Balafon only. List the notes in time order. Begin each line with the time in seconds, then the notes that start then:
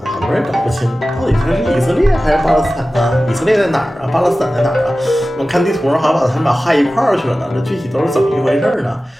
0.06 C6
0.22 A#5
0.54 G5
1.02 E5
1.51 D5
1.67 C5
2.32 G5
2.48 F5
2.65 E5
2.95 D5
3.12 C5
4.26 G4
4.58 D5
4.75 C5
4.98 C5
5.07 A#4
5.55 A4
8.07 A4
8.16 G4
8.47 D5
8.62 C5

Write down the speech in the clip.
那很多人搞不清到底它是以色列还是巴勒斯坦呢？以色列在哪儿啊？巴勒斯坦在哪儿啊？我看地图上好像把他们俩画一块儿去了呢。这具体都是怎么一回事呢？